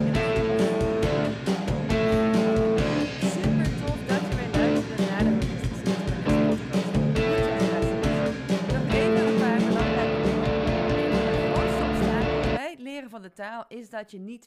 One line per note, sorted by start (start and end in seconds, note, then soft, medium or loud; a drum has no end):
0.00 0.11 D3 medium
0.00 0.11 A3 medium
0.14 1.01 A3 medium
0.14 1.02 E4 loud
0.14 1.02 A4 loud
0.14 kick loud
0.14 ride loud
0.36 kick medium
0.36 ride medium
0.59 snare loud
0.59 ride loud
0.81 kick medium
0.81 ride medium
1.02 1.24 D3 loud
1.02 1.24 A3 loud
1.02 1.25 D4 loud
1.02 kick loud
1.02 ride loud
1.25 muted overdriven electric guitar stroke medium
1.25 ride medium
1.46 snare loud
1.46 ride loud
1.68 1.86 D3 medium
1.68 1.86 A3 medium
1.68 kick medium
1.68 ride medium
1.89 2.77 A3 loud
1.89 2.77 E4 medium
1.89 2.77 A4 loud
1.89 kick loud
1.89 ride medium
2.12 kick medium
2.12 ride medium
2.34 snare loud
2.34 ride loud
2.56 kick medium
2.56 ride medium
2.77 2.98 D3 loud
2.77 2.99 A3 loud
2.77 3.00 D4 loud
2.77 kick loud
2.77 crash loud
3.00 muted overdriven electric guitar stroke medium
3.00 ride medium
3.21 snare loud
3.21 ride medium
3.43 3.61 D3 medium
3.43 3.61 A3 medium
3.43 kick medium
3.43 ride medium
3.65 kick loud
3.65 ride medium
3.87 kick medium
3.87 ride medium
4.09 snare loud
4.09 ride loud
4.32 kick medium
4.32 ride medium
4.53 4.75 D3 loud
4.53 4.75 A3 loud
4.53 4.75 D4 loud
4.53 kick loud
4.53 ride loud
4.76 muted overdriven electric guitar stroke medium
4.76 ride medium
4.98 snare loud
4.98 ride loud
5.19 5.37 D3 medium
5.19 5.37 A3 medium
5.19 kick medium
5.19 ride medium
5.42 kick loud
5.42 ride loud
5.64 kick medium
5.64 ride medium
5.86 snare loud
5.86 ride loud
6.08 kick medium
6.08 ride medium
6.26 6.48 D3 loud
6.26 6.49 A3 loud
6.26 6.50 D4 loud
6.26 kick loud
6.26 ride loud
6.50 muted overdriven electric guitar stroke medium
6.50 ride medium
6.73 snare loud
6.73 ride loud
6.94 7.12 D3 medium
6.94 7.12 A3 medium
6.94 kick medium
6.94 ride medium
7.15 8.02 A3 medium
7.15 8.03 E4 loud
7.15 8.04 A4 loud
7.15 kick loud
7.15 ride medium
7.37 kick medium
7.37 ride medium
7.60 snare loud
7.60 ride loud
7.82 kick medium
7.82 ride medium
8.02 8.23 D3 medium
8.02 8.25 A3 loud
8.02 8.25 D4 loud
8.02 kick loud
8.02 ride loud
8.24 muted overdriven electric guitar stroke medium
8.24 ride medium
8.49 snare loud
8.49 ride medium
8.69 8.87 D3 medium
8.69 8.87 A3 medium
8.69 kick medium
8.69 ride medium
8.90 9.77 A3 medium
8.90 9.78 E4 loud
8.90 9.79 A4 loud
8.90 kick loud
8.90 snare medium
9.15 snare medium
9.26 snare medium
9.37 snare medium
9.58 snare loud
9.70 snare loud
9.78 10.63 D3 medium
9.78 10.04 A3 medium
9.78 10.01 D4 loud
9.78 kick loud
9.78 floor tom medium
9.82 9.98 F4 medium
9.98 10.44 D4 medium
9.98 10.43 F4 medium
9.98 floor tom medium
10.04 10.48 A3 medium
10.24 snare loud
10.24 floor tom medium
10.43 10.67 D4 medium
10.43 10.69 F4 medium
10.43 kick medium
10.43 floor tom medium
10.48 10.65 A3 soft
10.64 11.08 D3 medium
10.64 10.92 A3 medium
10.64 10.89 D4 medium
10.64 kick loud
10.64 floor tom medium
10.69 10.87 F4 medium
10.88 11.12 D4 medium
10.88 11.13 F4 medium
10.88 kick medium
10.88 floor tom medium
10.93 11.10 A3 medium
11.08 11.53 D3 medium
11.08 11.35 A3 medium
11.08 11.33 D4 medium
11.08 floor tom medium
11.13 11.30 F4 medium
11.13 snare loud
11.31 11.57 D4 medium
11.31 11.58 F4 medium
11.31 kick medium
11.31 floor tom medium
11.35 11.55 A3 medium
11.54 12.40 D3 medium
11.54 11.80 A3 medium
11.54 11.78 D4 loud
11.54 kick loud
11.54 floor tom medium
11.59 11.76 F4 medium
11.76 12.23 D4 medium
11.76 12.20 F4 medium
11.76 floor tom medium
11.81 12.25 A3 medium
12.00 snare loud
12.00 floor tom medium
12.20 12.43 D4 medium
12.20 12.45 F4 medium
12.20 kick medium
12.20 floor tom medium
12.25 12.42 A3 medium
12.41 12.58 D3 medium
12.41 12.58 A3 medium
12.41 12.58 D4 medium
12.41 kick loud
12.41 floor tom medium
12.45 12.58 F4 loud